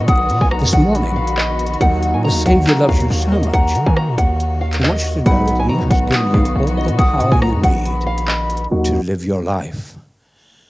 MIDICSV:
0, 0, Header, 1, 7, 480
1, 0, Start_track
1, 0, Tempo, 431655
1, 90, Time_signature, 4, 2, 24, 8
1, 10046, End_track
2, 0, Start_track
2, 0, Title_t, "Flute"
2, 0, Program_c, 0, 73
2, 88, Note_on_c, 0, 87, 127
2, 540, Note_off_c, 0, 87, 0
2, 1051, Note_on_c, 0, 83, 97
2, 1966, Note_off_c, 0, 83, 0
2, 2013, Note_on_c, 0, 78, 109
2, 2463, Note_off_c, 0, 78, 0
2, 2970, Note_on_c, 0, 82, 90
2, 3421, Note_off_c, 0, 82, 0
2, 3929, Note_on_c, 0, 82, 113
2, 4381, Note_off_c, 0, 82, 0
2, 5850, Note_on_c, 0, 83, 117
2, 6301, Note_off_c, 0, 83, 0
2, 6811, Note_on_c, 0, 87, 88
2, 7262, Note_off_c, 0, 87, 0
2, 7768, Note_on_c, 0, 87, 126
2, 8220, Note_off_c, 0, 87, 0
2, 8733, Note_on_c, 0, 83, 96
2, 9647, Note_off_c, 0, 83, 0
2, 9694, Note_on_c, 0, 78, 105
2, 10046, Note_off_c, 0, 78, 0
2, 10046, End_track
3, 0, Start_track
3, 0, Title_t, "Nylon-string guitar"
3, 0, Program_c, 1, 24
3, 93, Note_on_c, 1, 78, 98
3, 437, Note_off_c, 1, 78, 0
3, 458, Note_on_c, 1, 80, 81
3, 546, Note_off_c, 1, 80, 0
3, 566, Note_on_c, 1, 82, 92
3, 755, Note_off_c, 1, 82, 0
3, 812, Note_on_c, 1, 78, 77
3, 1262, Note_off_c, 1, 78, 0
3, 1288, Note_on_c, 1, 77, 94
3, 1476, Note_off_c, 1, 77, 0
3, 1525, Note_on_c, 1, 75, 83
3, 1978, Note_off_c, 1, 75, 0
3, 2013, Note_on_c, 1, 78, 106
3, 2357, Note_off_c, 1, 78, 0
3, 2377, Note_on_c, 1, 80, 83
3, 2465, Note_off_c, 1, 80, 0
3, 2493, Note_on_c, 1, 82, 91
3, 2680, Note_off_c, 1, 82, 0
3, 2736, Note_on_c, 1, 78, 74
3, 3184, Note_off_c, 1, 78, 0
3, 3210, Note_on_c, 1, 77, 74
3, 3661, Note_off_c, 1, 77, 0
3, 3690, Note_on_c, 1, 75, 76
3, 3878, Note_off_c, 1, 75, 0
3, 3930, Note_on_c, 1, 78, 102
3, 4275, Note_off_c, 1, 78, 0
3, 4293, Note_on_c, 1, 80, 76
3, 4383, Note_off_c, 1, 80, 0
3, 4413, Note_on_c, 1, 82, 84
3, 4600, Note_off_c, 1, 82, 0
3, 4644, Note_on_c, 1, 78, 80
3, 5098, Note_off_c, 1, 78, 0
3, 5126, Note_on_c, 1, 77, 86
3, 5315, Note_off_c, 1, 77, 0
3, 5374, Note_on_c, 1, 75, 83
3, 5823, Note_off_c, 1, 75, 0
3, 5853, Note_on_c, 1, 78, 111
3, 6197, Note_off_c, 1, 78, 0
3, 6224, Note_on_c, 1, 80, 88
3, 6309, Note_off_c, 1, 80, 0
3, 6332, Note_on_c, 1, 82, 94
3, 6519, Note_off_c, 1, 82, 0
3, 6571, Note_on_c, 1, 78, 75
3, 7022, Note_off_c, 1, 78, 0
3, 7052, Note_on_c, 1, 77, 75
3, 7502, Note_off_c, 1, 77, 0
3, 7531, Note_on_c, 1, 75, 82
3, 7718, Note_off_c, 1, 75, 0
3, 7774, Note_on_c, 1, 78, 93
3, 8117, Note_off_c, 1, 78, 0
3, 8140, Note_on_c, 1, 80, 83
3, 8227, Note_off_c, 1, 80, 0
3, 8250, Note_on_c, 1, 82, 93
3, 8438, Note_off_c, 1, 82, 0
3, 8495, Note_on_c, 1, 78, 79
3, 8944, Note_off_c, 1, 78, 0
3, 8970, Note_on_c, 1, 77, 94
3, 9158, Note_off_c, 1, 77, 0
3, 9205, Note_on_c, 1, 75, 82
3, 9658, Note_off_c, 1, 75, 0
3, 9694, Note_on_c, 1, 66, 104
3, 10037, Note_off_c, 1, 66, 0
3, 10046, End_track
4, 0, Start_track
4, 0, Title_t, "String section"
4, 0, Program_c, 2, 48
4, 0, Note_on_c, 2, 51, 84
4, 0, Note_on_c, 2, 59, 78
4, 0, Note_on_c, 2, 66, 93
4, 1972, Note_off_c, 2, 59, 0
4, 2011, Note_on_c, 2, 58, 76
4, 5806, Note_off_c, 2, 51, 0
4, 5806, Note_off_c, 2, 66, 0
4, 5812, Note_off_c, 2, 58, 0
4, 5850, Note_on_c, 2, 59, 78
4, 5850, Note_on_c, 2, 66, 96
4, 5851, Note_on_c, 2, 51, 83
4, 9652, Note_off_c, 2, 51, 0
4, 9652, Note_off_c, 2, 59, 0
4, 9652, Note_off_c, 2, 66, 0
4, 9689, Note_on_c, 2, 63, 79
4, 9690, Note_on_c, 2, 70, 72
4, 9690, Note_on_c, 2, 75, 89
4, 10046, Note_off_c, 2, 63, 0
4, 10046, Note_off_c, 2, 70, 0
4, 10046, Note_off_c, 2, 75, 0
4, 10046, End_track
5, 0, Start_track
5, 0, Title_t, "Grand piano"
5, 0, Program_c, 3, 0
5, 0, Control_c, 3, 64, 127
5, 0, Note_on_c, 3, 54, 67
5, 0, Note_on_c, 3, 59, 58
5, 0, Note_on_c, 3, 63, 81
5, 1961, Note_off_c, 3, 54, 0
5, 1967, Note_off_c, 3, 59, 0
5, 1972, Note_off_c, 3, 63, 0
5, 2000, Note_on_c, 3, 54, 67
5, 2012, Note_on_c, 3, 58, 63
5, 2024, Note_on_c, 3, 63, 84
5, 2025, Control_c, 3, 64, 0
5, 2219, Control_c, 3, 64, 127
5, 5801, Note_off_c, 3, 54, 0
5, 5806, Note_off_c, 3, 58, 0
5, 5812, Note_off_c, 3, 63, 0
5, 5843, Note_on_c, 3, 54, 63
5, 5855, Note_on_c, 3, 59, 58
5, 5866, Control_c, 3, 64, 0
5, 5866, Note_on_c, 3, 63, 79
5, 6028, Control_c, 3, 64, 127
5, 9642, Note_off_c, 3, 54, 0
5, 9648, Note_off_c, 3, 59, 0
5, 9653, Note_off_c, 3, 63, 0
5, 9679, Note_on_c, 3, 54, 61
5, 9690, Note_on_c, 3, 58, 58
5, 9702, Note_on_c, 3, 63, 77
5, 9706, Control_c, 3, 64, 0
5, 9863, Control_c, 3, 64, 127
5, 10046, Note_off_c, 3, 54, 0
5, 10046, Note_off_c, 3, 58, 0
5, 10046, Note_off_c, 3, 63, 0
5, 10046, End_track
6, 0, Start_track
6, 0, Title_t, "808-style bass"
6, 0, Program_c, 4, 38
6, 89, Note_on_c, 4, 35, 102
6, 328, Note_on_c, 4, 47, 102
6, 345, Note_off_c, 4, 35, 0
6, 450, Note_off_c, 4, 47, 0
6, 455, Note_on_c, 4, 35, 104
6, 697, Note_on_c, 4, 42, 100
6, 714, Note_off_c, 4, 35, 0
6, 804, Note_off_c, 4, 42, 0
6, 809, Note_on_c, 4, 34, 105
6, 1965, Note_off_c, 4, 34, 0
6, 2010, Note_on_c, 4, 39, 105
6, 2378, Note_on_c, 4, 46, 96
6, 2395, Note_off_c, 4, 39, 0
6, 2554, Note_on_c, 4, 39, 101
6, 2571, Note_off_c, 4, 46, 0
6, 2721, Note_off_c, 4, 39, 0
6, 2730, Note_on_c, 4, 39, 105
6, 2960, Note_off_c, 4, 39, 0
6, 3210, Note_on_c, 4, 39, 105
6, 3440, Note_off_c, 4, 39, 0
6, 3450, Note_on_c, 4, 39, 112
6, 3911, Note_off_c, 4, 39, 0
6, 3930, Note_on_c, 4, 39, 107
6, 4169, Note_on_c, 4, 51, 102
6, 4186, Note_off_c, 4, 39, 0
6, 4290, Note_off_c, 4, 51, 0
6, 4297, Note_on_c, 4, 51, 106
6, 4538, Note_on_c, 4, 46, 103
6, 4554, Note_off_c, 4, 51, 0
6, 4645, Note_off_c, 4, 46, 0
6, 4649, Note_on_c, 4, 39, 107
6, 5805, Note_off_c, 4, 39, 0
6, 5850, Note_on_c, 4, 35, 107
6, 6331, Note_on_c, 4, 54, 101
6, 6347, Note_off_c, 4, 35, 0
6, 6458, Note_on_c, 4, 35, 100
6, 6475, Note_off_c, 4, 54, 0
6, 6565, Note_off_c, 4, 35, 0
6, 6570, Note_on_c, 4, 35, 108
6, 6800, Note_off_c, 4, 35, 0
6, 7050, Note_on_c, 4, 35, 104
6, 7280, Note_off_c, 4, 35, 0
6, 7290, Note_on_c, 4, 35, 111
6, 7658, Note_on_c, 4, 47, 100
6, 7674, Note_off_c, 4, 35, 0
6, 7765, Note_off_c, 4, 47, 0
6, 7770, Note_on_c, 4, 35, 107
6, 8012, Note_on_c, 4, 47, 103
6, 8028, Note_off_c, 4, 35, 0
6, 8132, Note_off_c, 4, 47, 0
6, 8136, Note_on_c, 4, 35, 103
6, 8379, Note_on_c, 4, 42, 101
6, 8395, Note_off_c, 4, 35, 0
6, 8483, Note_off_c, 4, 42, 0
6, 8489, Note_on_c, 4, 34, 104
6, 9645, Note_off_c, 4, 34, 0
6, 9691, Note_on_c, 4, 39, 100
6, 10046, Note_off_c, 4, 39, 0
6, 10046, End_track
7, 0, Start_track
7, 0, Title_t, "Drums"
7, 88, Note_on_c, 9, 42, 86
7, 89, Note_on_c, 9, 36, 122
7, 200, Note_off_c, 9, 42, 0
7, 201, Note_off_c, 9, 36, 0
7, 329, Note_on_c, 9, 42, 84
7, 440, Note_off_c, 9, 42, 0
7, 456, Note_on_c, 9, 36, 97
7, 567, Note_off_c, 9, 36, 0
7, 568, Note_on_c, 9, 37, 98
7, 680, Note_off_c, 9, 37, 0
7, 809, Note_on_c, 9, 36, 91
7, 809, Note_on_c, 9, 42, 93
7, 920, Note_off_c, 9, 36, 0
7, 920, Note_off_c, 9, 42, 0
7, 1053, Note_on_c, 9, 42, 82
7, 1165, Note_off_c, 9, 42, 0
7, 1415, Note_on_c, 9, 42, 86
7, 1526, Note_off_c, 9, 42, 0
7, 1529, Note_on_c, 9, 39, 107
7, 1640, Note_off_c, 9, 39, 0
7, 1770, Note_on_c, 9, 42, 74
7, 1851, Note_off_c, 9, 42, 0
7, 1851, Note_on_c, 9, 42, 57
7, 1930, Note_off_c, 9, 42, 0
7, 1930, Note_on_c, 9, 42, 41
7, 2010, Note_on_c, 9, 36, 123
7, 2011, Note_off_c, 9, 42, 0
7, 2011, Note_on_c, 9, 42, 84
7, 2121, Note_off_c, 9, 36, 0
7, 2122, Note_off_c, 9, 42, 0
7, 2251, Note_on_c, 9, 42, 82
7, 2363, Note_off_c, 9, 42, 0
7, 2730, Note_on_c, 9, 36, 92
7, 2731, Note_on_c, 9, 42, 90
7, 2841, Note_off_c, 9, 36, 0
7, 2842, Note_off_c, 9, 42, 0
7, 2970, Note_on_c, 9, 39, 118
7, 2975, Note_on_c, 9, 42, 81
7, 3081, Note_off_c, 9, 39, 0
7, 3086, Note_off_c, 9, 42, 0
7, 3211, Note_on_c, 9, 36, 109
7, 3322, Note_off_c, 9, 36, 0
7, 3337, Note_on_c, 9, 42, 86
7, 3449, Note_off_c, 9, 42, 0
7, 3579, Note_on_c, 9, 42, 74
7, 3690, Note_off_c, 9, 42, 0
7, 3813, Note_on_c, 9, 42, 68
7, 3924, Note_off_c, 9, 42, 0
7, 3930, Note_on_c, 9, 36, 121
7, 3930, Note_on_c, 9, 42, 82
7, 4041, Note_off_c, 9, 42, 0
7, 4042, Note_off_c, 9, 36, 0
7, 4170, Note_on_c, 9, 42, 83
7, 4281, Note_off_c, 9, 42, 0
7, 4297, Note_on_c, 9, 36, 95
7, 4408, Note_off_c, 9, 36, 0
7, 4410, Note_on_c, 9, 37, 96
7, 4521, Note_off_c, 9, 37, 0
7, 4650, Note_on_c, 9, 36, 94
7, 4650, Note_on_c, 9, 42, 90
7, 4761, Note_off_c, 9, 36, 0
7, 4761, Note_off_c, 9, 42, 0
7, 4894, Note_on_c, 9, 42, 80
7, 5005, Note_off_c, 9, 42, 0
7, 5257, Note_on_c, 9, 39, 64
7, 5257, Note_on_c, 9, 42, 84
7, 5368, Note_off_c, 9, 39, 0
7, 5368, Note_off_c, 9, 42, 0
7, 5371, Note_on_c, 9, 39, 110
7, 5482, Note_off_c, 9, 39, 0
7, 5609, Note_on_c, 9, 42, 71
7, 5720, Note_off_c, 9, 42, 0
7, 5849, Note_on_c, 9, 42, 82
7, 5850, Note_on_c, 9, 36, 121
7, 5960, Note_off_c, 9, 42, 0
7, 5962, Note_off_c, 9, 36, 0
7, 6091, Note_on_c, 9, 42, 84
7, 6202, Note_off_c, 9, 42, 0
7, 6570, Note_on_c, 9, 36, 93
7, 6570, Note_on_c, 9, 42, 92
7, 6681, Note_off_c, 9, 36, 0
7, 6681, Note_off_c, 9, 42, 0
7, 6809, Note_on_c, 9, 39, 118
7, 6814, Note_on_c, 9, 42, 81
7, 6920, Note_off_c, 9, 39, 0
7, 6925, Note_off_c, 9, 42, 0
7, 7050, Note_on_c, 9, 36, 108
7, 7162, Note_off_c, 9, 36, 0
7, 7176, Note_on_c, 9, 42, 85
7, 7287, Note_off_c, 9, 42, 0
7, 7418, Note_on_c, 9, 42, 75
7, 7529, Note_off_c, 9, 42, 0
7, 7652, Note_on_c, 9, 42, 70
7, 7764, Note_off_c, 9, 42, 0
7, 7770, Note_on_c, 9, 36, 124
7, 7770, Note_on_c, 9, 42, 85
7, 7881, Note_off_c, 9, 36, 0
7, 7881, Note_off_c, 9, 42, 0
7, 8011, Note_on_c, 9, 42, 83
7, 8122, Note_off_c, 9, 42, 0
7, 8137, Note_on_c, 9, 36, 98
7, 8248, Note_off_c, 9, 36, 0
7, 8250, Note_on_c, 9, 37, 96
7, 8361, Note_off_c, 9, 37, 0
7, 8490, Note_on_c, 9, 36, 92
7, 8490, Note_on_c, 9, 42, 92
7, 8601, Note_off_c, 9, 36, 0
7, 8601, Note_off_c, 9, 42, 0
7, 8735, Note_on_c, 9, 42, 81
7, 8846, Note_off_c, 9, 42, 0
7, 9096, Note_on_c, 9, 42, 85
7, 9207, Note_off_c, 9, 42, 0
7, 9210, Note_on_c, 9, 39, 109
7, 9322, Note_off_c, 9, 39, 0
7, 9451, Note_on_c, 9, 42, 73
7, 9531, Note_off_c, 9, 42, 0
7, 9531, Note_on_c, 9, 42, 57
7, 9611, Note_off_c, 9, 42, 0
7, 9611, Note_on_c, 9, 42, 41
7, 9722, Note_off_c, 9, 42, 0
7, 10046, End_track
0, 0, End_of_file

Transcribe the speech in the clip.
This morning, the Savior loves you so much, He wants you to know that He has given you all the power you need to live your life